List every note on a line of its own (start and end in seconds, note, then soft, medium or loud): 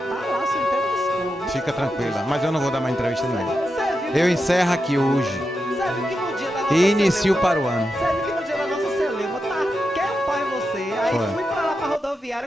0.00 0.22 B4 medium
0.06 0.21 E3 soft
0.06 0.21 B3 soft
0.06 0.20 G4 soft
0.20 0.37 A2 medium
0.20 0.37 F#3 medium
0.20 0.37 C#4 medium
0.20 0.35 F#4 medium
0.20 0.36 C#5 loud
0.36 0.50 F#3 soft
0.36 0.50 C#4 soft
0.36 0.50 F#4 soft
0.36 1.23 C#5 loud
0.50 0.66 A2 medium
0.50 0.67 F#3 medium
0.50 0.67 C#4 medium
0.50 0.65 F#4 medium
0.66 0.80 F#3 soft
0.66 0.81 C#4 soft
0.66 0.80 F#4 soft
0.80 0.96 A2 medium
0.80 0.97 F#3 medium
0.80 0.96 C#4 medium
0.80 0.94 F#4 medium
0.95 1.09 F#3 soft
0.95 1.10 C#4 soft
0.95 1.10 F#4 soft
1.09 1.26 A2 medium
1.09 1.26 F#3 medium
1.09 1.26 C#4 medium
1.09 1.24 F#4 medium
1.25 1.40 F#3 soft
1.25 1.40 C#4 soft
1.25 1.39 F#4 medium
1.39 1.56 A2 medium
1.39 1.56 E3 medium
1.39 1.56 C#4 medium
1.39 1.54 E4 medium
1.39 1.56 A4 medium
1.55 1.69 E3 soft
1.55 1.69 C#4 soft
1.55 1.69 E4 soft
1.55 1.70 B4 medium
1.69 1.85 A2 medium
1.69 1.86 E3 medium
1.69 1.86 C#4 medium
1.69 1.84 E4 medium
1.69 1.84 A4 medium
1.85 1.98 E3 soft
1.85 1.99 C#4 medium
1.85 1.99 E4 soft
1.85 1.99 B4 medium
1.98 2.15 A2 medium
1.98 2.15 E3 medium
1.98 2.15 C#4 medium
1.98 2.13 E4 medium
1.98 2.30 G4 medium
2.14 2.27 E3 soft
2.14 2.28 C#4 soft
2.14 2.28 E4 soft
2.28 2.44 A2 medium
2.28 2.45 E3 medium
2.28 2.45 C#4 medium
2.28 2.43 E4 medium
2.28 2.53 A4 medium
2.44 2.58 E3 soft
2.44 2.59 C#4 soft
2.44 2.58 E4 soft
2.55 2.75 G2 medium
2.55 2.58 A4 medium
2.59 2.75 E3 medium
2.59 2.74 B3 medium
2.59 2.72 E4 medium
2.59 2.75 B4 medium
2.74 2.87 E3 soft
2.74 2.88 B3 soft
2.74 2.88 E4 soft
2.74 2.88 A4 medium
2.87 3.04 G2 medium
2.87 3.04 E3 medium
2.87 3.04 B3 medium
2.87 3.02 E4 medium
2.87 3.19 B4 medium
3.04 3.17 E3 soft
3.04 3.18 B3 soft
3.04 3.18 E4 medium
3.17 3.34 G2 medium
3.17 3.34 E3 medium
3.17 3.34 B3 medium
3.17 3.49 E4 medium
3.17 3.32 E4 medium
3.33 3.47 E3 soft
3.33 3.47 B3 soft
3.33 3.47 E4 soft
3.47 3.63 G2 medium
3.47 3.64 E3 medium
3.47 3.63 B3 medium
3.47 3.61 E4 medium
3.47 3.64 G4 medium
3.62 3.77 E3 soft
3.62 3.77 B3 soft
3.62 3.77 E4 soft
3.62 3.77 B4 medium
3.77 3.93 G2 medium
3.77 3.94 E3 medium
3.77 3.93 B3 medium
3.77 3.91 E4 medium
3.77 3.94 G4 loud
3.92 4.06 E3 soft
3.92 4.06 B3 soft
3.92 4.07 E4 soft
3.92 4.07 A4 medium
4.06 4.23 G2 medium
4.06 4.23 E3 medium
4.06 4.23 B3 medium
4.06 4.21 E4 medium
4.06 4.24 G4 medium
4.22 4.36 E3 soft
4.22 4.37 B3 medium
4.22 4.36 E4 medium
4.22 4.38 B4 medium
4.36 4.53 G2 medium
4.36 4.53 E3 medium
4.36 4.53 B3 medium
4.36 4.51 E4 medium
4.36 4.68 G4 medium
4.52 4.66 E3 soft
4.52 4.67 B3 soft
4.52 4.66 E4 soft
4.67 4.83 G2 medium
4.67 4.83 E3 medium
4.67 4.82 B3 medium
4.67 4.81 E4 medium
4.67 4.97 A4 medium
4.82 4.96 E3 soft
4.82 4.96 B3 soft
4.82 4.96 E4 soft
4.95 5.12 B2 medium
4.95 5.12 D3 medium
4.95 5.12 B3 medium
4.95 5.10 F#4 medium
4.95 5.13 B4 loud
5.11 5.25 D3 soft
5.11 5.26 B3 soft
5.11 5.26 F#4 soft
5.11 5.26 C#5 medium
5.25 5.42 B2 medium
5.25 5.42 D3 medium
5.25 5.41 B3 medium
5.25 5.40 F#4 medium
5.25 5.40 D5 medium
5.41 5.54 D3 soft
5.41 5.56 B3 soft
5.41 5.55 F#4 medium
5.41 5.56 D5 medium
5.54 5.71 B2 medium
5.54 5.72 D3 medium
5.54 5.71 B3 medium
5.54 5.69 F#4 medium
5.54 5.86 C#5 medium
5.70 5.85 D3 soft
5.70 5.86 B3 soft
5.70 5.85 F#4 soft
5.85 6.01 B2 medium
5.85 6.02 D3 medium
5.85 6.01 B3 medium
5.85 5.99 F#4 medium
5.85 6.03 B4 medium
6.00 6.15 D3 soft
6.00 6.16 B3 soft
6.00 6.15 F#4 soft
6.00 6.13 E5 loud
6.12 6.31 A2 medium
6.12 6.31 F#3 medium
6.12 6.15 B4 medium
6.17 6.31 C#4 medium
6.17 6.29 F#4 medium
6.17 6.32 A4 loud
6.30 6.44 F#3 soft
6.30 6.45 C#4 soft
6.30 6.44 F#4 soft
6.30 6.44 B4 medium
6.44 6.60 A2 medium
6.44 6.61 F#3 medium
6.44 6.61 C#4 medium
6.44 6.59 F#4 medium
6.44 6.61 A4 medium
6.60 6.74 F#3 soft
6.60 6.75 C#4 medium
6.60 6.74 F#4 soft
6.60 6.75 C#5 medium
6.74 6.90 A2 medium
6.74 6.91 F#3 medium
6.74 6.90 C#4 medium
6.74 6.88 F#4 medium
6.74 7.05 A4 medium
6.89 7.03 F#3 soft
6.89 7.04 C#4 soft
6.89 7.04 F#4 soft
7.03 7.20 A2 medium
7.03 7.20 F#3 medium
7.03 7.19 C#4 medium
7.03 7.18 F#4 medium
7.03 7.35 B4 medium
7.19 7.33 F#3 soft
7.19 7.33 C#4 soft
7.19 7.33 F#4 soft
7.33 7.49 A2 medium
7.33 7.50 E3 medium
7.33 7.49 C#4 medium
7.33 7.47 E4 medium
7.33 7.51 C#5 loud
7.48 7.62 E3 soft
7.48 7.63 C#4 soft
7.48 7.63 E4 soft
7.48 7.63 D5 medium
7.63 7.79 A2 medium
7.63 7.79 E3 medium
7.63 7.79 C#4 medium
7.63 7.77 E4 medium
7.63 7.95 E5 medium
7.78 7.93 E3 soft
7.78 7.93 C#4 medium
7.78 7.93 E4 medium
7.92 8.09 A2 medium
7.92 8.09 E3 medium
7.92 8.09 C#4 medium
7.92 8.07 E4 medium
7.92 8.24 C#5 loud
8.09 8.22 E3 soft
8.09 8.23 C#4 soft
8.09 8.23 E4 soft
8.22 8.39 A2 medium
8.22 8.39 E3 medium
8.22 8.39 C#4 medium
8.22 8.37 E4 medium
8.22 8.40 B4 medium
8.38 8.52 E3 soft
8.38 8.53 C#4 soft
8.38 8.52 E4 soft
8.38 8.52 E5 medium
8.52 8.68 G2 medium
8.52 8.69 E3 medium
8.52 8.68 B3 medium
8.52 8.67 G4 medium
8.52 8.69 E5 loud
8.68 8.82 E3 soft
8.68 8.82 B3 soft
8.68 8.82 G4 soft
8.68 8.82 D5 medium
8.82 8.98 G2 medium
8.82 8.99 E3 medium
8.82 8.98 B3 medium
8.82 8.96 G4 medium
8.82 8.99 C#5 medium
8.98 9.12 E3 soft
8.98 9.13 B3 medium
8.98 9.12 G4 medium
8.98 9.11 B4 medium
9.12 9.28 G2 medium
9.12 9.28 E3 medium
9.12 9.28 B3 medium
9.12 9.27 G4 medium
9.12 9.21 A4 medium
9.21 9.43 G4 medium
9.28 9.42 E3 soft
9.28 9.42 B3 soft
9.28 9.42 G4 soft
9.42 9.58 G2 medium
9.42 9.58 E3 medium
9.42 9.58 B3 medium
9.42 9.56 G4 medium
9.42 9.50 A4 medium
9.50 9.72 B4 medium
9.58 9.72 E3 soft
9.58 9.72 B3 soft
9.58 9.71 G4 soft
9.71 9.87 A2 medium
9.71 9.88 F#3 medium
9.71 9.88 C#4 medium
9.71 9.86 F#4 medium
9.71 9.86 C#5 loud
9.88 10.01 F#3 soft
9.88 10.02 C#4 soft
9.88 10.01 F#4 soft
9.88 10.72 C#5 loud
10.01 10.17 A2 medium
10.01 10.17 F#3 medium
10.01 10.17 C#4 medium
10.01 10.15 F#4 medium
10.16 10.30 F#3 soft
10.16 10.31 C#4 soft
10.16 10.30 F#4 medium
10.30 10.46 A2 medium
10.30 10.47 F#3 medium
10.30 10.47 C#4 medium
10.30 10.45 F#4 medium
10.46 10.59 F#3 soft
10.46 10.60 C#4 soft
10.46 10.60 F#4 medium
10.60 10.76 A2 medium
10.60 10.76 F#3 medium
10.60 10.76 C#4 medium
10.60 10.75 F#4 medium
10.76 10.90 F#3 soft
10.76 10.90 C#4 soft
10.76 10.90 F#4 medium
10.90 11.06 A2 medium
10.90 11.06 E3 medium
10.90 11.06 C#4 medium
10.90 11.04 E4 medium
10.90 11.06 A4 loud
11.05 11.19 E3 soft
11.05 11.19 C#4 soft
11.05 11.19 E4 soft
11.05 11.20 B4 medium
11.19 11.35 A2 medium
11.19 11.35 E3 medium
11.19 11.35 C#4 medium
11.19 11.33 E4 medium
11.19 11.36 A4 medium
11.35 11.48 E3 soft
11.35 11.49 C#4 soft
11.35 11.49 E4 medium
11.35 11.50 B4 medium
11.48 11.64 A2 medium
11.48 11.65 E3 medium
11.48 11.65 C#4 medium
11.48 11.63 E4 medium
11.48 11.80 G4 medium
11.64 11.77 E3 soft
11.64 11.78 C#4 soft
11.64 11.78 E4 medium
11.78 11.94 A2 medium
11.78 11.94 E3 medium
11.78 11.94 C#4 medium
11.78 11.92 E4 medium
11.78 11.96 A4 medium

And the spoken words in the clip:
tá lá ao seu inteiro dispor, viu? Fica tranquila. disso. Mas eu não vou dar mais entrevista a ninguém. Cê viu Eu no- encerro aqui hoje. Você viu que no dia da nossa E inicio para o ano. Você viu que no dia da nossa celeuma, tá, quer o pai você. Aí Foi. fui pra lá pra rodoviária.